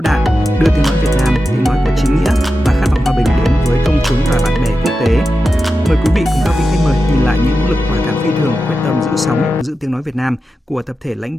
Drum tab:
CC |------------------------------------------------------------------------------------------------|------------------------------------------------------------------------------------------------|------------------------------------------------------------------------------------------------|------------------------------------------------------------------------------------------------|
HH |x-----------------------x-----------------------x-----------x---x---x---x-----------x-----------|x-----------------------x-----------x--x--x--x--x-----------x-----------x-----------x-----------|x-----------------------x-----------------------x-----------x---x---x---x-----------x-----------|x-----------------------x-----------x---x---x---x-----------x-----------x-----------o-----------|
CP |------------------------------------------------x-----------------------------------------------|------------------------------------------------x-----------------------------------------------|------------------------------------------------x-----------------------------------------------|------------------------------------------------x-----------------------------------------------|
SD |------------r-----------------------------------------------------------------r-----------------|------------r-----------------------------------------------------------------r-----------------|------------r-----------------------------------------------------------------r-----------------|------------------------------------------------------------------------------r-----------------|
BD |o-----------o-----------------------o-----------------------------------------------------------|------------------------------------o-----------------------o-----------o-----------------------|o-----------o-----------------------o-----------------------------------------------------------|------------o-----------------------o-----------------------o-----------o-----------------------|

CC |x-----------------------------------------------------------------------------------------------|------------------------------------------------------------------------------------------------|
HH |------------------------------------------------------------------------------------------------|------------------------------------------------------------------------------------------------|
CP |------------------------------------------------------------------------------------------------|------------------------------------------------------------------------------------------------|
SD |------------------------------------------------------------------------------------------------|------------------------------------------------------------------------------------------------|
BD |o-----------------------------------------------------------------------------------------------|------------------------------------------------------------------------------------------------|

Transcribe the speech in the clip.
đạn, đưa tiếng nói Việt Nam, tiếng nói của chính nghĩa và khát vọng hòa bình đến với công chúng và bạn bè quốc tế– Mời quý vị cùng các vị khách mời nhìn lại những nỗ lực quả cảm phi thường quyết tâm giữ sóng, giữ tiếng nói Việt Nam của tập thể lãnh